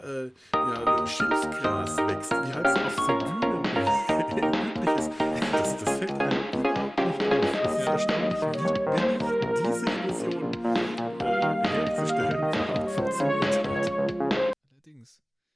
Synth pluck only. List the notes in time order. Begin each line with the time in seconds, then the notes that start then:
0.54 D#4 G4 A#4
0.87 D#4 G4 A#4
1.31 D#4 G4 A#4
1.64 D#4 G4 C5
1.98 D#4 G4 A#4
2.31 C#4 F4 A#4
2.65 C#4 F4 G4
3.09 C#4 F4 A#4
3.42 C#4 F4 A#4
3.76 C#4 F4 A#4
4.09 D#4 G4 A#4
4.42 D#4 G4 A#4
4.87 D#4 G4 A#4
5.20 D#4 G4 A#4
5.53 D#4 G4 A#4
5.87 C#4 F4 G#4
6.20 C#4 F4 G#4
6.65 C#4 F4 G#4
6.98 C#4 F4 G4
7.31 C#4 F4 G#4